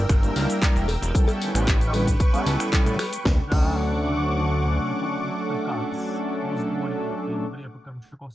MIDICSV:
0, 0, Header, 1, 5, 480
1, 0, Start_track
1, 0, Key_signature, 2, "major"
1, 0, Tempo, 526316
1, 1048, Time_signature, 4, 2, 24, 8
1, 7405, End_track
2, 0, Start_track
2, 0, Title_t, "Analog synth pad"
2, 0, Program_c, 0, 89
2, 0, Note_on_c, 0, 70, 80
2, 0, Note_on_c, 0, 79, 73
2, 0, Note_on_c, 0, 88, 88
2, 1009, Note_off_c, 0, 88, 0
2, 1027, Note_off_c, 0, 70, 0
2, 1051, Note_on_c, 0, 71, 83
2, 1051, Note_on_c, 0, 85, 92
2, 2933, Note_off_c, 0, 79, 0
2, 2950, Note_off_c, 0, 71, 0
2, 2950, Note_off_c, 0, 85, 0
2, 2972, Note_on_c, 0, 86, 90
2, 2973, Note_on_c, 0, 78, 75
2, 2974, Note_on_c, 0, 85, 81
2, 6567, Note_off_c, 0, 86, 0
2, 6568, Note_off_c, 0, 78, 0
2, 6569, Note_off_c, 0, 85, 0
2, 7405, End_track
3, 0, Start_track
3, 0, Title_t, "Analog polysynth"
3, 0, Program_c, 1, 90
3, 206, Note_on_c, 1, 55, 99
3, 208, Note_on_c, 1, 58, 92
3, 210, Note_on_c, 1, 62, 86
3, 212, Note_on_c, 1, 64, 90
3, 215, Note_on_c, 1, 70, 108
3, 537, Note_off_c, 1, 55, 0
3, 538, Note_off_c, 1, 58, 0
3, 539, Note_off_c, 1, 62, 0
3, 540, Note_off_c, 1, 64, 0
3, 542, Note_off_c, 1, 70, 0
3, 564, Note_on_c, 1, 55, 91
3, 567, Note_on_c, 1, 58, 83
3, 570, Note_on_c, 1, 62, 85
3, 572, Note_on_c, 1, 64, 82
3, 572, Note_on_c, 1, 70, 100
3, 781, Note_off_c, 1, 55, 0
3, 783, Note_off_c, 1, 58, 0
3, 784, Note_off_c, 1, 62, 0
3, 785, Note_off_c, 1, 64, 0
3, 785, Note_off_c, 1, 70, 0
3, 1042, Note_on_c, 1, 55, 84
3, 1043, Note_on_c, 1, 59, 77
3, 1047, Note_on_c, 1, 61, 75
3, 1049, Note_on_c, 1, 64, 77
3, 1051, Note_on_c, 1, 69, 94
3, 1379, Note_off_c, 1, 55, 0
3, 1379, Note_off_c, 1, 59, 0
3, 1381, Note_off_c, 1, 61, 0
3, 1382, Note_off_c, 1, 64, 0
3, 1383, Note_off_c, 1, 69, 0
3, 1408, Note_on_c, 1, 55, 77
3, 1410, Note_on_c, 1, 59, 73
3, 1412, Note_on_c, 1, 61, 72
3, 1414, Note_on_c, 1, 64, 71
3, 1416, Note_on_c, 1, 71, 88
3, 1623, Note_off_c, 1, 55, 0
3, 1624, Note_off_c, 1, 59, 0
3, 1626, Note_off_c, 1, 61, 0
3, 1626, Note_off_c, 1, 64, 0
3, 1627, Note_off_c, 1, 71, 0
3, 1765, Note_on_c, 1, 55, 98
3, 1767, Note_on_c, 1, 59, 89
3, 1768, Note_on_c, 1, 61, 91
3, 1771, Note_on_c, 1, 64, 89
3, 1773, Note_on_c, 1, 71, 109
3, 1903, Note_off_c, 1, 55, 0
3, 1904, Note_off_c, 1, 59, 0
3, 1905, Note_off_c, 1, 61, 0
3, 1907, Note_off_c, 1, 64, 0
3, 1907, Note_off_c, 1, 71, 0
3, 2128, Note_on_c, 1, 55, 95
3, 2129, Note_on_c, 1, 59, 87
3, 2132, Note_on_c, 1, 61, 88
3, 2133, Note_on_c, 1, 64, 88
3, 2137, Note_on_c, 1, 69, 107
3, 2458, Note_off_c, 1, 55, 0
3, 2458, Note_off_c, 1, 59, 0
3, 2460, Note_off_c, 1, 61, 0
3, 2461, Note_off_c, 1, 64, 0
3, 2463, Note_off_c, 1, 69, 0
3, 2484, Note_on_c, 1, 55, 92
3, 2486, Note_on_c, 1, 59, 81
3, 2489, Note_on_c, 1, 61, 83
3, 2491, Note_on_c, 1, 64, 84
3, 2494, Note_on_c, 1, 69, 98
3, 2701, Note_off_c, 1, 55, 0
3, 2702, Note_off_c, 1, 59, 0
3, 2704, Note_off_c, 1, 61, 0
3, 2705, Note_off_c, 1, 64, 0
3, 2706, Note_off_c, 1, 69, 0
3, 2952, Note_on_c, 1, 54, 86
3, 2959, Note_on_c, 1, 57, 78
3, 2967, Note_on_c, 1, 61, 80
3, 2972, Note_on_c, 1, 62, 76
3, 2980, Note_on_c, 1, 69, 95
3, 3096, Note_off_c, 1, 54, 0
3, 3100, Note_off_c, 1, 57, 0
3, 3104, Note_off_c, 1, 61, 0
3, 3107, Note_off_c, 1, 62, 0
3, 3111, Note_off_c, 1, 69, 0
3, 3192, Note_on_c, 1, 54, 87
3, 3199, Note_on_c, 1, 57, 80
3, 3204, Note_on_c, 1, 61, 81
3, 3212, Note_on_c, 1, 62, 80
3, 3219, Note_on_c, 1, 69, 97
3, 6786, Note_off_c, 1, 54, 0
3, 6793, Note_off_c, 1, 57, 0
3, 6799, Note_off_c, 1, 61, 0
3, 6807, Note_off_c, 1, 62, 0
3, 6813, Note_off_c, 1, 69, 0
3, 7405, End_track
4, 0, Start_track
4, 0, Title_t, "Analog synth bass"
4, 0, Program_c, 2, 38
4, 86, Note_on_c, 2, 31, 91
4, 287, Note_off_c, 2, 31, 0
4, 329, Note_on_c, 2, 37, 100
4, 431, Note_off_c, 2, 37, 0
4, 690, Note_on_c, 2, 28, 102
4, 888, Note_off_c, 2, 28, 0
4, 931, Note_on_c, 2, 28, 95
4, 1028, Note_off_c, 2, 28, 0
4, 1409, Note_on_c, 2, 33, 100
4, 1975, Note_off_c, 2, 33, 0
4, 2247, Note_on_c, 2, 37, 88
4, 2350, Note_off_c, 2, 37, 0
4, 2608, Note_on_c, 2, 45, 88
4, 2706, Note_off_c, 2, 45, 0
4, 2968, Note_on_c, 2, 38, 96
4, 3104, Note_off_c, 2, 38, 0
4, 3206, Note_on_c, 2, 38, 97
4, 4371, Note_off_c, 2, 38, 0
4, 7405, End_track
5, 0, Start_track
5, 0, Title_t, "Drums"
5, 86, Note_on_c, 9, 26, 68
5, 86, Note_on_c, 9, 36, 117
5, 86, Note_on_c, 9, 42, 82
5, 90, Note_on_c, 9, 82, 60
5, 177, Note_off_c, 9, 26, 0
5, 177, Note_off_c, 9, 36, 0
5, 177, Note_off_c, 9, 42, 0
5, 181, Note_off_c, 9, 82, 0
5, 211, Note_on_c, 9, 42, 39
5, 215, Note_on_c, 9, 82, 36
5, 303, Note_off_c, 9, 42, 0
5, 306, Note_off_c, 9, 82, 0
5, 329, Note_on_c, 9, 46, 104
5, 420, Note_off_c, 9, 46, 0
5, 453, Note_on_c, 9, 42, 56
5, 457, Note_on_c, 9, 82, 72
5, 544, Note_off_c, 9, 42, 0
5, 548, Note_off_c, 9, 82, 0
5, 566, Note_on_c, 9, 36, 117
5, 570, Note_on_c, 9, 42, 82
5, 573, Note_on_c, 9, 39, 121
5, 573, Note_on_c, 9, 82, 60
5, 657, Note_off_c, 9, 36, 0
5, 661, Note_off_c, 9, 42, 0
5, 664, Note_off_c, 9, 39, 0
5, 665, Note_off_c, 9, 82, 0
5, 694, Note_on_c, 9, 42, 37
5, 697, Note_on_c, 9, 82, 35
5, 785, Note_off_c, 9, 42, 0
5, 789, Note_off_c, 9, 82, 0
5, 802, Note_on_c, 9, 56, 82
5, 810, Note_on_c, 9, 46, 102
5, 893, Note_off_c, 9, 56, 0
5, 901, Note_off_c, 9, 46, 0
5, 935, Note_on_c, 9, 42, 55
5, 939, Note_on_c, 9, 82, 70
5, 1027, Note_off_c, 9, 42, 0
5, 1030, Note_off_c, 9, 82, 0
5, 1046, Note_on_c, 9, 36, 116
5, 1051, Note_on_c, 9, 42, 83
5, 1054, Note_on_c, 9, 82, 59
5, 1138, Note_off_c, 9, 36, 0
5, 1142, Note_off_c, 9, 42, 0
5, 1145, Note_off_c, 9, 82, 0
5, 1164, Note_on_c, 9, 56, 97
5, 1173, Note_on_c, 9, 42, 40
5, 1177, Note_on_c, 9, 82, 35
5, 1255, Note_off_c, 9, 56, 0
5, 1264, Note_off_c, 9, 42, 0
5, 1268, Note_off_c, 9, 82, 0
5, 1291, Note_on_c, 9, 46, 104
5, 1382, Note_off_c, 9, 46, 0
5, 1415, Note_on_c, 9, 26, 61
5, 1415, Note_on_c, 9, 42, 57
5, 1418, Note_on_c, 9, 82, 72
5, 1506, Note_off_c, 9, 26, 0
5, 1506, Note_off_c, 9, 42, 0
5, 1509, Note_off_c, 9, 82, 0
5, 1527, Note_on_c, 9, 36, 113
5, 1532, Note_on_c, 9, 42, 84
5, 1535, Note_on_c, 9, 39, 122
5, 1535, Note_on_c, 9, 82, 59
5, 1618, Note_off_c, 9, 36, 0
5, 1623, Note_off_c, 9, 42, 0
5, 1626, Note_off_c, 9, 39, 0
5, 1626, Note_off_c, 9, 82, 0
5, 1653, Note_on_c, 9, 42, 38
5, 1656, Note_on_c, 9, 82, 35
5, 1744, Note_off_c, 9, 42, 0
5, 1748, Note_off_c, 9, 82, 0
5, 1762, Note_on_c, 9, 56, 62
5, 1768, Note_on_c, 9, 46, 102
5, 1853, Note_off_c, 9, 56, 0
5, 1859, Note_off_c, 9, 46, 0
5, 1890, Note_on_c, 9, 36, 59
5, 1892, Note_on_c, 9, 42, 56
5, 1896, Note_on_c, 9, 82, 74
5, 1981, Note_off_c, 9, 36, 0
5, 1983, Note_off_c, 9, 42, 0
5, 1987, Note_off_c, 9, 82, 0
5, 2006, Note_on_c, 9, 36, 119
5, 2009, Note_on_c, 9, 42, 87
5, 2013, Note_on_c, 9, 82, 60
5, 2098, Note_off_c, 9, 36, 0
5, 2100, Note_off_c, 9, 42, 0
5, 2104, Note_off_c, 9, 82, 0
5, 2133, Note_on_c, 9, 42, 39
5, 2136, Note_on_c, 9, 82, 35
5, 2224, Note_off_c, 9, 42, 0
5, 2227, Note_off_c, 9, 82, 0
5, 2248, Note_on_c, 9, 46, 107
5, 2339, Note_off_c, 9, 46, 0
5, 2372, Note_on_c, 9, 26, 67
5, 2372, Note_on_c, 9, 42, 59
5, 2376, Note_on_c, 9, 82, 73
5, 2463, Note_off_c, 9, 26, 0
5, 2463, Note_off_c, 9, 42, 0
5, 2467, Note_off_c, 9, 82, 0
5, 2487, Note_on_c, 9, 36, 119
5, 2488, Note_on_c, 9, 42, 88
5, 2492, Note_on_c, 9, 39, 123
5, 2492, Note_on_c, 9, 82, 60
5, 2578, Note_off_c, 9, 36, 0
5, 2580, Note_off_c, 9, 42, 0
5, 2583, Note_off_c, 9, 39, 0
5, 2583, Note_off_c, 9, 82, 0
5, 2612, Note_on_c, 9, 42, 39
5, 2616, Note_on_c, 9, 82, 36
5, 2704, Note_off_c, 9, 42, 0
5, 2707, Note_off_c, 9, 82, 0
5, 2728, Note_on_c, 9, 26, 81
5, 2728, Note_on_c, 9, 46, 105
5, 2730, Note_on_c, 9, 56, 77
5, 2820, Note_off_c, 9, 26, 0
5, 2820, Note_off_c, 9, 46, 0
5, 2821, Note_off_c, 9, 56, 0
5, 2851, Note_on_c, 9, 42, 56
5, 2855, Note_on_c, 9, 82, 72
5, 2942, Note_off_c, 9, 42, 0
5, 2946, Note_off_c, 9, 82, 0
5, 2967, Note_on_c, 9, 36, 114
5, 2969, Note_on_c, 9, 38, 85
5, 3058, Note_off_c, 9, 36, 0
5, 3060, Note_off_c, 9, 38, 0
5, 3207, Note_on_c, 9, 36, 114
5, 3207, Note_on_c, 9, 49, 88
5, 3298, Note_off_c, 9, 36, 0
5, 3299, Note_off_c, 9, 49, 0
5, 7405, End_track
0, 0, End_of_file